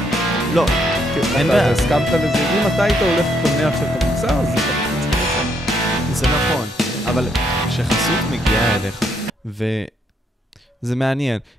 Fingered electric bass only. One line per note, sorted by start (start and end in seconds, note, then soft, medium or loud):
0.13 0.32 A#1 medium
0.40 0.59 D2 medium
0.68 0.87 E1 medium
0.95 1.15 E1 medium
1.23 1.43 E1 medium
1.51 1.71 E1 medium
1.79 1.99 D2 medium
2.07 2.27 E1 medium
2.34 2.54 B1 medium
2.62 2.82 B1 medium
2.90 3.10 E1 medium
3.18 3.38 E1 medium
3.46 3.65 D2 medium
3.73 3.93 E1 medium
4.01 4.21 E1 medium
4.29 4.49 E1 medium
4.58 4.77 D2 medium
4.85 5.05 D2 medium
5.12 5.39 E1 loud
5.41 5.67 E1 medium
5.69 5.94 A1 medium
5.97 6.22 E1 medium
6.24 6.50 B1 loud
7.07 7.33 E1 medium
7.35 7.61 E1 loud
7.63 7.89 E1 medium
7.90 8.16 A1 loud
8.19 8.44 E1 medium
8.46 8.72 B1 loud